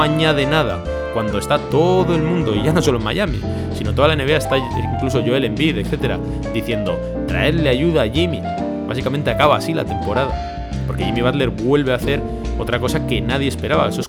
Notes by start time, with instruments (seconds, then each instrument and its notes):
Already playing: saxophone section D4 A4 C5 E5
0.00 upright bass A#1, grand piano F3 A3 C4 D4 E5
0.28 saxophone section C4 F4 A4 D5
0.42 trumpet section E4 C5 D5 A5, closed hi-hat
0.69 upright bass F2, open hi-hat
0.85 upright bass D2, saxophone section A3 D4 F4 C5, open hi-hat
1.27 upright bass C#2, saxophone section F3 C4 D4 A4, closed hi-hat
1.55 snare, open hi-hat
1.70 upright bass C2, saxophone section G3 C#4 E4 A#4, open hi-hat
1.99 grand piano C3 G3 A#3 C#4 E4
2.13 trumpet section E4 C5 C#5 A#5, closed hi-hat
2.27 upright bass E2
2.41 upright bass G2, open hi-hat
2.55 upright bass G1, grand piano G3 A#3 C4 C#4 E4, mid tom
2.70 floor tom
2.84 floor tom
2.99 snare
3.26 upright bass G1, kick, crash
3.41 upright bass F1, trombone section C3 F3 A3 E4, grand piano G3 A3 E4
3.56 snare
3.70 snare
3.84 upright bass E1, hi-hat pedal, ride
4.12 ride
4.27 upright bass G1, ride
4.32 grand piano C5
4.38 grand piano E5, snare
4.45 grand piano G5
4.51 grand piano C6
4.56 snare
4.62 grand piano A#5
4.70 upright bass F1, grand piano A5, hi-hat pedal, ride
4.85 grand piano G5
4.93 grand piano F5
4.99 ride
5.06 grand piano E5
5.13 upright bass C2, grand piano D3 D#3 A#3 D#5, trombone section G3 A#3, ride
5.56 upright bass A#1, hi-hat pedal, ride
5.84 snare, ride
5.99 upright bass B1, trombone section C#3 A3, grand piano D#3 G#3 A3 C#4
6.28 kick
6.41 upright bass G#1, grand piano C#5, hi-hat pedal, ride
6.71 grand piano D#5, ride
6.85 upright bass A#1, trombone section C3 D4, grand piano C5, ride
7.14 grand piano A3 C4 D4
7.28 upright bass C2, hi-hat pedal, ride
7.57 grand piano D5, snare, ride
7.71 upright bass D2, ride
8.14 upright bass F2, grand piano E5, hi-hat pedal, ride
8.29 snare
8.43 grand piano F5, snare, ride
8.57 upright bass E2, trombone section D3 G3 A#3 E4, grand piano G3 A#3 D4, ride
8.61 grand piano D5
9.00 upright bass G2, snare, hi-hat pedal, ride
9.28 grand piano E5, kick, ride
9.43 upright bass A2, trombone section C#3 G3 A3, grand piano G3 C#4 E4, ride
9.86 upright bass E2, grand piano G5, hi-hat pedal
10.01 snare
10.15 grand piano A5, snare
10.29 upright bass D2, trombone section C3 F3 D4, grand piano F5, kick, crash
10.57 muted upright bass stroke, kick
10.71 upright bass C2, hi-hat pedal, ride
11.00 grand piano F3 C4 E4 G5, snare, ride
11.14 upright bass A#1, ride
11.43 kick
11.58 upright bass A1, hi-hat pedal, ride
11.86 ride
12.01 upright bass G1, trombone section D3 G3 F4, grand piano A3 A#3 F4, snare, ride
12.29 muted upright bass stroke, kick
12.44 upright bass A#1, hi-hat pedal, ride
12.58 upright bass G1
12.72 upright bass F1, ride
12.87 upright bass C2, trombone section C3 A#3 E4, grand piano A#3 D4 E4, snare, ride
13.15 kick
13.29 upright bass E2, hi-hat pedal, ride
13.58 ride
13.72 upright bass F2, trombone section C3 E3 A3, grand piano G3 A3 E4, ride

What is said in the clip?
añade nada cuando está todo el mundo, y ya no solo en Miami, sino toda la NBA está, incluso Joel Embiid, etcétera, diciendo traerle ayuda a Jimmy. Básicamente acaba así la temporada. Porque Jimmy Butler vuelve a hacer otra cosa que nadie esperaba, esos